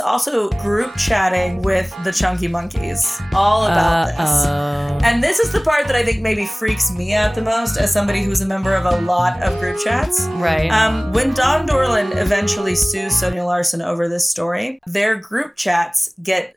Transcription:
0.51 F#1 A#3 F4 G#4, kick, closed hi-hat
0.66 muted clean electric guitar stroke, closed hi-hat
0.79 A#3 F4 G#4, open hi-hat
0.95 F#1 A#3 F4 G#4, closed hi-hat
1.07 kick, snare, closed hi-hat
1.23 muted clean electric guitar stroke, closed hi-hat
1.35 F1 A#3 F4 G#4, open hi-hat
1.50 muted clean electric guitar stroke, closed hi-hat
1.64 F1, kick, closed hi-hat
1.78 muted clean electric guitar stroke, closed hi-hat
1.91 A#3 F4 G#4, open hi-hat
2.06 muted clean electric guitar stroke, closed hi-hat
2.19 A#1, muted clean electric guitar stroke, kick, snare, closed hi-hat
2.34 muted clean electric guitar stroke, snare, closed hi-hat
2.48 F1, open hi-hat
2.62 muted clean electric guitar stroke, closed hi-hat
2.75 F#1 A#3 F4 G#4, kick, closed hi-hat
2.91 muted clean electric guitar stroke, closed hi-hat
3.04 A#3 F4 G#4, open hi-hat
3.18 F#1 A#3 F4 G#4, closed hi-hat
3.32 F1, kick, snare, closed hi-hat
3.47 muted clean electric guitar stroke, closed hi-hat
3.59 G#1 A#3 F4 G#4, open hi-hat
3.75 muted clean electric guitar stroke, closed hi-hat
3.88 kick, closed hi-hat
4.02 A#1, muted clean electric guitar stroke, closed hi-hat
4.15 A#3 F4 G#4, open hi-hat
4.30 C#2, muted clean electric guitar stroke, closed hi-hat
4.44 F#2 A#3 F4 G#4, kick, snare, closed hi-hat
4.59 muted clean electric guitar stroke, closed hi-hat
4.72 F#1, muted clean electric guitar stroke, open hi-hat
4.87 F#1 A#3 F4 G#4, closed hi-hat
5.00 G#1 B3 F#4 A#4, kick, closed hi-hat
5.14 muted clean electric guitar stroke, closed hi-hat
5.27 B3 F#4 A#4, open hi-hat
5.43 G#1 B3 F#4 A#4, closed hi-hat
5.56 kick, snare, closed hi-hat
5.71 muted clean electric guitar stroke, closed hi-hat
5.83 F#1 B3 F#4 A#4, open hi-hat
5.98 muted clean electric guitar stroke, closed hi-hat
6.11 F#1, kick, closed hi-hat
6.26 muted clean electric guitar stroke, closed hi-hat
6.40 B3 F#4 A#4, open hi-hat
6.54 muted clean electric guitar stroke, closed hi-hat
6.68 B1 B3 F#4 A#4, kick, snare, closed hi-hat
6.82 muted clean electric guitar stroke, closed hi-hat
6.96 F#1, muted clean electric guitar stroke, open hi-hat
7.10 B3 F#4 A#4, closed hi-hat
7.24 G#1 B3 F#4 A#4, kick, closed hi-hat
7.39 muted clean electric guitar stroke, closed hi-hat
7.52 B3 F#4 A#4, open hi-hat
7.67 G#1 B3 F#4 A#4, closed hi-hat
7.79 F#1, kick, snare, closed hi-hat
7.95 muted clean electric guitar stroke, closed hi-hat
8.07 A#1 B3 F#4 A#4, open hi-hat
8.22 muted clean electric guitar stroke, closed hi-hat
8.35 kick, closed hi-hat
8.50 muted clean electric guitar stroke, closed hi-hat
8.63 B1 B3 F#4 A#4, open hi-hat
8.77 muted clean electric guitar stroke, closed hi-hat
8.90 G#2 B3 F#4 A#4, kick, snare, closed hi-hat
9.05 muted clean electric guitar stroke, closed hi-hat
9.19 B2, muted clean electric guitar stroke, open hi-hat
9.33 F1 B3 F#4 A#4, closed hi-hat
9.47 F#1 A#3 F4 G#4, kick, crash
9.74 A#3 F4 G#4, open hi-hat
9.88 F#2 A#3 F4 G#4, closed hi-hat
10.02 F#4, muted clean electric guitar stroke, kick, snare, closed hi-hat
10.17 F#2 A#3 F4 G#4
10.30 A#3 F4 G#4, open hi-hat
10.44 F2, muted clean electric guitar stroke, closed hi-hat
10.58 D#2 D#4, muted clean electric guitar stroke, kick, closed hi-hat
10.73 A#3 F4 G#4
10.86 C#2 A#3 F4 G#4, open hi-hat
11.00 muted clean electric guitar stroke, closed hi-hat
11.14 F#1, muted clean electric guitar stroke, kick, snare, closed hi-hat
11.28 A#3 F4 G#4, snare
11.42 F1 F4, muted clean electric guitar stroke, open hi-hat
11.57 muted clean electric guitar stroke, closed hi-hat
11.70 F#1 A#3 F4 F#4 G#4, kick, closed hi-hat
11.98 A#3 F4 G#4, open hi-hat
12.13 F#2 A#3 F4 G#4, closed hi-hat
12.26 G#4, muted clean electric guitar stroke, kick, snare, closed hi-hat
12.41 F#2 A#3 F4 G#4
12.54 A#3 F4 G#4, open hi-hat
12.69 F#1, muted clean electric guitar stroke, closed hi-hat
12.82 muted clean electric guitar stroke, kick, closed hi-hat
12.96 A#3 F4 G#4
13.09 A#1 A#3 F4 G#4, open hi-hat
13.25 muted clean electric guitar stroke, closed hi-hat

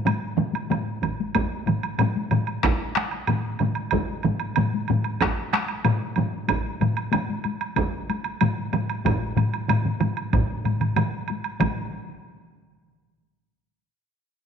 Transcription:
0.05 taiko low-mid, taiko mid, taiko high, high woodblock
0.37 taiko low-mid, taiko mid, taiko high
0.54 taiko high, high woodblock
0.70 taiko low-mid, taiko mid, taiko high, high woodblock
1.03 taiko, taiko low-mid, taiko mid, taiko high, high woodblock
1.20 taiko high
1.35 taiko, taiko high, high woodblock
1.51 taiko high
1.66 taiko low-mid, taiko mid, taiko high, high woodblock
1.83 taiko high, high woodblock
1.99 taiko low-mid, taiko mid, taiko high, high woodblock
2.16 taiko high
2.31 taiko low-mid, taiko mid, taiko high, high woodblock
2.47 taiko high, high woodblock
2.63 taiko rim, taiko, taiko high, high woodblock
2.81 taiko high
2.95 taiko rim, taiko high, high woodblock
3.11 taiko high, high woodblock
3.27 taiko low-mid, taiko mid, taiko high, high woodblock
3.45 taiko high
3.59 taiko low-mid, taiko mid, taiko high, high woodblock
3.75 taiko high, high woodblock
3.91 taiko, taiko high, high woodblock
4.09 taiko high
4.23 taiko low-mid, taiko mid, taiko high, high woodblock
4.40 taiko high, high woodblock
4.56 taiko low-mid, taiko mid, taiko high, high woodblock
4.74 taiko high
4.88 taiko low-mid, taiko mid, taiko high, high woodblock
5.04 taiko high, high woodblock
5.21 taiko rim, taiko, taiko high, high woodblock
5.38 taiko high
5.53 taiko rim, taiko high, high woodblock
5.68 taiko high, high woodblock
5.85 taiko low-mid, taiko mid, taiko high, high woodblock
6.01 taiko high
6.16 taiko low-mid, taiko mid, taiko high, high woodblock
6.33 taiko high
6.49 taiko, taiko high, high woodblock
6.66 taiko high
6.81 taiko low-mid, taiko mid, taiko high, high woodblock
6.97 taiko high, high woodblock
7.12 taiko low-mid, taiko mid, taiko high, high woodblock
7.29 taiko high
7.44 taiko high, high woodblock
7.61 taiko high, high woodblock
7.76 taiko, taiko high, high woodblock
7.93 taiko high
8.10 taiko high, high woodblock
8.24 taiko high, high woodblock
8.41 taiko low-mid, taiko mid, taiko high, high woodblock
8.58 taiko high
8.73 taiko low-mid, taiko mid, taiko high, high woodblock
8.90 taiko high, high woodblock
9.05 taiko, taiko low-mid, taiko mid, taiko high, high woodblock
9.22 taiko high
9.36 taiko low-mid, taiko mid, taiko high, high woodblock
9.54 taiko high, high woodblock
9.68 taiko low-mid, taiko mid, taiko high, high woodblock
9.85 taiko low-mid, taiko mid, taiko high
10.00 taiko low-mid, taiko mid, taiko high, high woodblock
10.17 high woodblock
10.33 taiko, taiko low-mid, taiko mid, taiko high, high woodblock
10.50 taiko high
10.65 taiko low-mid, taiko mid, taiko high, high woodblock
10.80 taiko low-mid, taiko mid, taiko high, high woodblock
10.96 taiko low-mid, taiko mid, taiko high, high woodblock
11.14 taiko high
11.28 taiko high, high woodblock
11.44 taiko high, high woodblock
11.60 taiko, taiko low-mid, taiko mid, taiko high, high woodblock

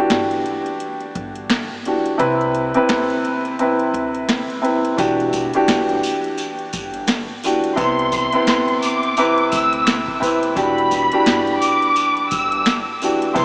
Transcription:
Already playing: E3 D4 F#4
0.00 G4
0.10 G1, snare, closed hi-hat
0.31 closed hi-hat
0.46 closed hi-hat
0.66 closed hi-hat
0.80 closed hi-hat
1.00 closed hi-hat
1.15 G1, kick, closed hi-hat
1.35 closed hi-hat
1.50 snare, closed hi-hat
1.85 E3 D4 F#4 G4, closed hi-hat
2.06 closed hi-hat
2.18 C2 C3 C4 E4 B4, closed hi-hat
2.41 closed hi-hat
2.55 closed hi-hat
2.74 C3 C4 E4 B4, closed hi-hat
2.89 D2, snare, closed hi-hat
3.10 closed hi-hat
3.25 closed hi-hat
3.45 closed hi-hat
3.59 C3 C4 E4 B4, closed hi-hat
3.79 closed hi-hat
3.94 D2, closed hi-hat
4.15 closed hi-hat
4.29 snare, closed hi-hat
4.50 closed hi-hat
4.62 C3 C4 E4 B4, closed hi-hat
4.85 closed hi-hat
4.97 E1 E3 D4 F#4 G4, kick, closed hi-hat, sleigh bells
5.20 closed hi-hat
5.33 kick, closed hi-hat, sleigh bells
5.53 E3 D4 F#4 G4, closed hi-hat
5.68 G1, snare, closed hi-hat, sleigh bells
5.89 closed hi-hat
6.03 closed hi-hat, sleigh bells
6.24 closed hi-hat
6.38 closed hi-hat, sleigh bells
6.59 closed hi-hat
6.73 G1, kick, closed hi-hat, sleigh bells
6.94 closed hi-hat
7.07 snare, closed hi-hat, sleigh bells
7.44 E3 D4 F#4 G4, closed hi-hat, sleigh bells
7.64 closed hi-hat
7.76 C2 C3 B3 C4 E4 C6, kick, closed hi-hat, sleigh bells
7.99 closed hi-hat
8.12 kick, closed hi-hat, sleigh bells
8.32 C3 B3 C4 E4, closed hi-hat
8.47 D2, snare, closed hi-hat, sleigh bells
8.68 closed hi-hat
8.82 D6, closed hi-hat, sleigh bells
9.03 closed hi-hat
9.17 C3 C4 E4 B4, closed hi-hat, sleigh bells
9.38 closed hi-hat
9.52 D2 E6, kick, closed hi-hat, sleigh bells
9.73 closed hi-hat
9.86 snare, closed hi-hat, sleigh bells
10.08 kick
10.20 C3 C4 E4 B4, kick, closed hi-hat, sleigh bells
10.43 closed hi-hat
10.55 E1 E3 D4 F#4 G4 B5, kick, closed hi-hat, sleigh bells
10.78 closed hi-hat
10.91 kick, closed hi-hat, sleigh bells
11.12 E3 D4 F#4 G4, closed hi-hat
11.26 G1, snare, closed hi-hat, sleigh bells
11.47 closed hi-hat
11.60 D6, closed hi-hat, sleigh bells
11.82 closed hi-hat
11.96 closed hi-hat, sleigh bells
12.17 closed hi-hat
12.31 G1 E6, kick, closed hi-hat, sleigh bells
12.52 closed hi-hat
12.65 snare, closed hi-hat, sleigh bells
13.02 E3 D4 F#4 G4, closed hi-hat, sleigh bells
13.22 closed hi-hat
13.34 C2 C3 B3 C4 E4 C6, kick, closed hi-hat, sleigh bells

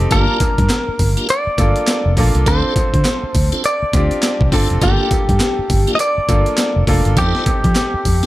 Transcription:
Already playing: C4 D#4 G4 A4
0.11 G1 A#3 D4 F4 G4 A#4, kick, closed hi-hat, tambourine, cowbell
0.19 A5
0.40 muted fingered electric bass stroke, kick, closed hi-hat, tambourine, cowbell
0.58 G2, kick, closed hi-hat
0.69 snare, clap, closed hi-hat, tambourine, cowbell
0.88 muted fingered electric bass stroke
0.99 G1, kick, open hi-hat, tambourine
1.17 A#3 D4 F4 G4, closed hi-hat
1.29 D5, closed hi-hat, tambourine, cowbell
1.47 muted fingered electric bass stroke
1.58 G1 A#3 D4 F4 A4, kick, closed hi-hat, tambourine, cowbell
1.76 closed hi-hat
1.87 snare, clap, closed hi-hat, tambourine, cowbell
2.06 F1
2.17 A#1 A#3 D4 F4 A4, kick, open hi-hat
2.35 C2, closed hi-hat
2.46 D2 C4 D4 F4 A4 C5, kick, closed hi-hat, tambourine, cowbell
2.76 muted fingered electric bass stroke, kick, closed hi-hat, tambourine, cowbell
2.94 D3, kick, closed hi-hat
3.05 snare, clap, closed hi-hat, tambourine, cowbell
3.23 muted fingered electric bass stroke
3.35 D2, kick, open hi-hat, tambourine
3.52 C4 D4 F4 A4, closed hi-hat
3.64 D5, closed hi-hat, tambourine, cowbell
3.83 muted fingered electric bass stroke
3.93 D2 C4 D4 F4 G4, kick, closed hi-hat, tambourine, cowbell
4.11 closed hi-hat
4.22 snare, clap, closed hi-hat, tambourine, cowbell
4.41 C2, kick
4.52 G1 C4 D4 F4 A4, kick, open hi-hat
4.70 F1, closed hi-hat
4.81 G1 A#3 D4 F4 G4 A4, kick, closed hi-hat, tambourine, cowbell
5.11 muted fingered electric bass stroke, kick, closed hi-hat, tambourine, cowbell
5.29 G2, kick, closed hi-hat
5.40 snare, clap, closed hi-hat, tambourine, cowbell
5.59 muted fingered electric bass stroke
5.70 G1, kick, open hi-hat, tambourine
5.87 A#3 D4 F4 G4, closed hi-hat
5.95 D#5, closed hi-hat, tambourine, cowbell
6.00 D5
6.18 muted fingered electric bass stroke
6.28 G1 A#3 D4 F4 A4, kick, closed hi-hat, tambourine, cowbell
6.46 closed hi-hat
6.57 snare, clap, closed hi-hat, tambourine, cowbell
6.76 F1
6.87 F1 A#3 D4 F4 A4, kick, open hi-hat
7.05 G1, closed hi-hat
7.17 F2 C4 D#4 F4 G4 A4, kick, closed hi-hat, tambourine, cowbell
7.35 snare
7.46 muted fingered electric bass stroke, kick, closed hi-hat, tambourine, cowbell
7.64 F3, kick, closed hi-hat
7.75 snare, clap, closed hi-hat, tambourine, cowbell
7.94 muted fingered electric bass stroke
8.05 F2, kick, open hi-hat, tambourine
8.23 snare, closed hi-hat

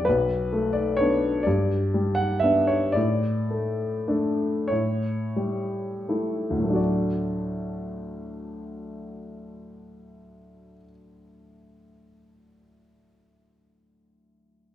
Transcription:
0.05 B1 B4
0.53 A3
0.73 D5
0.97 B3 D4 C#5
1.43 G2 D5
1.94 G3
2.15 F#5
2.40 B3 E5
2.44 D4
2.67 C#5
2.92 A2 D5
3.51 A3
4.08 A3 D4
4.68 A2 C#5
5.36 G3
6.09 A3 E4
6.50 D2
6.56 A2
6.60 F#3
6.64 A3
6.69 D4
6.74 F#4 D5

